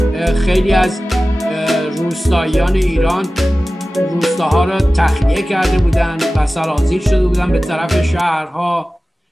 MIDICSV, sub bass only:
0, 0, Header, 1, 2, 480
1, 0, Start_track
1, 0, Tempo, 566038
1, 228, Time_signature, 4, 2, 24, 8
1, 6962, End_track
2, 0, Start_track
2, 0, Title_t, "Sub bass"
2, 0, Program_c, 0, 38
2, 0, Note_on_c, 0, 35, 84
2, 86, Note_off_c, 0, 35, 0
2, 228, Note_on_c, 0, 28, 109
2, 520, Note_off_c, 0, 28, 0
2, 588, Note_on_c, 0, 28, 91
2, 686, Note_off_c, 0, 28, 0
2, 948, Note_on_c, 0, 35, 92
2, 1143, Note_off_c, 0, 35, 0
2, 1909, Note_on_c, 0, 37, 89
2, 2006, Note_off_c, 0, 37, 0
2, 2148, Note_on_c, 0, 30, 108
2, 2440, Note_off_c, 0, 30, 0
2, 2509, Note_on_c, 0, 30, 92
2, 2606, Note_off_c, 0, 30, 0
2, 2869, Note_on_c, 0, 37, 97
2, 3063, Note_off_c, 0, 37, 0
2, 3828, Note_on_c, 0, 39, 96
2, 3926, Note_off_c, 0, 39, 0
2, 4068, Note_on_c, 0, 37, 113
2, 4360, Note_off_c, 0, 37, 0
2, 4426, Note_on_c, 0, 33, 86
2, 4524, Note_off_c, 0, 33, 0
2, 4788, Note_on_c, 0, 32, 90
2, 4982, Note_off_c, 0, 32, 0
2, 5748, Note_on_c, 0, 35, 95
2, 5845, Note_off_c, 0, 35, 0
2, 5988, Note_on_c, 0, 32, 119
2, 6280, Note_off_c, 0, 32, 0
2, 6349, Note_on_c, 0, 32, 91
2, 6446, Note_off_c, 0, 32, 0
2, 6708, Note_on_c, 0, 39, 94
2, 6903, Note_off_c, 0, 39, 0
2, 6962, End_track
0, 0, End_of_file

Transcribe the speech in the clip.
خیلی از روستاییان ایران روستاها را تخلیه کرده بودند و سرازیر شده بودند به طرف شهرها